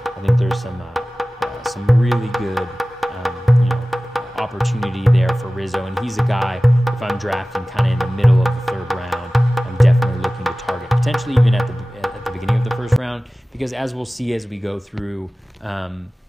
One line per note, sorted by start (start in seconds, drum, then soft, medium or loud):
0.06 darbuka tek medium
0.28 darbuka dum medium
0.51 darbuka tek medium
0.96 darbuka tek medium
1.20 darbuka tek medium
1.42 darbuka tek medium
1.55 darbuka tek soft
1.66 darbuka tek medium
1.89 darbuka dum medium
2.12 darbuka tek medium
2.24 darbuka tek soft
2.34 darbuka tek medium
2.57 darbuka tek medium
2.80 darbuka tek medium
3.03 darbuka tek medium
3.15 darbuka tek soft
3.25 darbuka tek medium
3.48 darbuka dum loud
3.60 darbuka tek soft
3.71 darbuka tek medium
3.82 darbuka tek soft
3.93 darbuka tek medium
4.04 darbuka tek soft
4.16 darbuka tek medium
4.38 darbuka tek medium
4.60 darbuka tek medium
4.60 darbuka dum medium
4.72 darbuka tek soft
4.83 darbuka tek medium
4.95 darbuka tek soft
5.06 darbuka dum medium
5.18 darbuka tek soft
5.29 darbuka tek medium
5.74 darbuka tek medium
5.97 darbuka tek medium
6.08 darbuka tek soft
6.19 darbuka tek medium
6.19 darbuka dum medium
6.42 darbuka tek medium
6.64 darbuka dum medium
6.76 darbuka tek soft
6.87 darbuka tek medium
7.10 darbuka tek medium
7.33 darbuka tek medium
7.55 darbuka tek medium
7.67 darbuka tek soft
7.79 darbuka tek medium
7.79 darbuka dum medium
8.01 darbuka tek medium
8.24 darbuka dum loud
8.35 darbuka tek soft
8.46 darbuka tek medium
8.68 darbuka tek medium
8.90 darbuka tek medium
9.12 darbuka tek medium
9.25 darbuka tek soft
9.35 darbuka tek medium
9.35 darbuka dum medium
9.57 darbuka tek medium
9.80 darbuka dum loud
10.02 darbuka tek medium
10.14 darbuka tek soft
10.24 darbuka tek medium
10.46 darbuka tek medium
10.69 darbuka tek medium
10.81 darbuka tek soft
10.91 darbuka tek medium
10.91 darbuka dum medium
11.14 darbuka tek medium
11.37 darbuka dum medium
11.48 darbuka tek soft
11.60 darbuka tek medium
12.04 darbuka tek medium
12.26 darbuka tek medium
12.38 darbuka tek soft
12.49 darbuka tek medium
12.49 darbuka dum medium
12.71 darbuka tek medium
12.92 darbuka dum medium